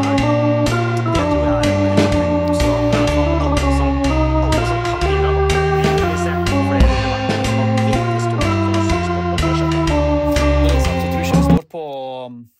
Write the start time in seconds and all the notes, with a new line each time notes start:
Already playing: G#2 C#4
0.03 ride
0.18 A#2, kick, ride
0.23 D4
0.66 A#2, kick, hi-hat pedal, ride
0.72 F4
1.06 E4
1.15 F2, kick, ride
1.19 D4
1.31 D2
1.48 A#1
1.63 G2, kick, hi-hat pedal, ride
1.97 snare, ride
2.12 F2, kick, ride
2.60 A#1, kick, hi-hat pedal, ride
2.92 snare, ride
3.07 D2, kick, ride
3.26 E4
3.40 D4
3.46 C#4
3.52 D4
3.57 C#2, kick, hi-hat pedal, ride
3.63 C#4
3.90 C#2
4.04 C2, kick, ride
4.10 D#4
4.52 A#1, kick, hi-hat pedal, ride
4.58 F4
4.85 A#1, ride
5.01 D2, kick, ride
5.05 G4
5.50 D#2, kick, hi-hat pedal, ride
5.55 G4
5.84 snare, ride
5.98 F2, kick, ride
6.03 F4
6.46 G2, kick, hi-hat pedal, ride
6.52 C#4
6.80 C4, kick, crash
6.97 G#2
7.29 snare
7.44 A2 C4, kick, hi-hat pedal, ride
7.77 ride
7.93 A#2 F4, kick, ride
8.38 G2 D4, kick, hi-hat pedal, ride
8.45 E4
8.74 ride
8.89 F2 F4, kick, ride
9.38 D#2, kick, hi-hat pedal, ride
9.43 E4
9.71 ride
9.87 D2 D4, kick, ride
10.22 D2
10.36 C#2 D4, kick, hi-hat pedal, ride
10.69 ride
10.73 C4
10.84 F2, kick, ride
11.32 D2 C4 C#4, hi-hat pedal, high tom
11.50 high tom